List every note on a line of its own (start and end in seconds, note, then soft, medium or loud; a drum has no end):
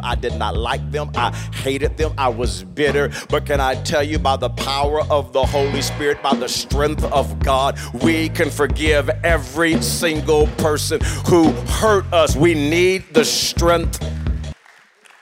0.00 0.20 C2 medium
0.12 kick medium
0.29 0.63 D#2 medium
0.29 closed hi-hat medium
0.55 kick medium
0.72 1.17 D2 medium
0.72 closed hi-hat medium
1.14 1.82 A1 medium
1.14 cross-stick medium
1.14 closed hi-hat medium
1.58 closed hi-hat soft
1.84 kick medium
2.00 2.55 G#1 medium
2.00 kick medium
2.00 closed hi-hat medium
2.29 cross-stick soft
2.44 kick medium
2.44 closed hi-hat medium
2.71 muted fingered electric bass stroke soft
2.86 3.07 D2 medium
2.86 cross-stick medium
2.86 closed hi-hat medium
3.15 cross-stick soft
3.29 3.63 C2 medium
3.29 closed hi-hat medium
3.55 kick medium
3.72 3.93 G1 medium
3.72 closed hi-hat medium
3.99 4.12 G1 medium
4.15 4.36 F2 medium
4.15 kick medium
4.15 closed hi-hat medium
4.41 4.58 A#1 medium
4.57 4.92 B1 medium
4.57 cross-stick medium
4.57 closed hi-hat medium
4.84 kick medium
5.01 5.21 F1 medium
5.01 closed hi-hat medium
5.43 5.98 A#1 loud
5.43 kick loud
5.43 crash medium
5.73 snare soft
5.87 closed hi-hat medium
6.13 muted fingered electric bass stroke soft
6.29 snare loud
6.29 closed hi-hat medium
6.56 muted fingered electric bass stroke soft
6.71 7.06 C2 medium
6.71 kick medium
6.71 closed hi-hat medium
6.98 kick medium
6.98 snare soft
7.16 7.58 D#2 loud
7.16 closed hi-hat medium
7.41 kick medium
7.58 7.92 D2 medium
7.58 closed hi-hat medium
8.00 8.68 A1 medium
8.00 snare loud
8.00 closed hi-hat medium
8.43 closed hi-hat medium
8.70 kick loud
8.86 9.41 G#1 loud
8.86 kick loud
8.86 closed hi-hat loud
9.29 kick loud
9.29 closed hi-hat medium
9.55 muted fingered electric bass stroke soft
9.72 9.93 D2 loud
9.72 snare loud
9.72 closed hi-hat medium
10.01 snare soft
10.15 10.49 C2 medium
10.15 closed hi-hat medium
10.41 kick medium
10.41 snare soft
10.58 10.92 G1 loud
10.58 closed hi-hat medium
11.01 11.35 G1 medium
11.01 kick medium
11.01 closed hi-hat medium
11.43 11.65 B1 loud
11.43 snare loud
11.43 closed hi-hat loud
11.69 11.83 F#1 medium
11.69 kick medium
11.86 12.20 F1 medium
11.86 closed hi-hat medium
12.29 12.83 A#1 loud
12.29 kick loud
12.29 closed hi-hat loud
12.72 closed hi-hat medium
12.99 muted fingered electric bass stroke soft
13.15 snare loud
13.15 closed hi-hat medium
13.42 muted fingered electric bass stroke soft
13.57 13.91 C2 medium
13.57 kick medium
13.57 closed hi-hat medium
13.84 kick medium
14.01 14.44 D#2 loud
14.01 closed hi-hat medium
14.27 kick loud
14.43 14.53 D2 medium
14.43 closed hi-hat medium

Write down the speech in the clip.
I did not like them. I hated them. I was bitter. But can I tell you, by the power of the Holy Spirit, by the strength of God, we can forgive every single person who hurt us. We need the strength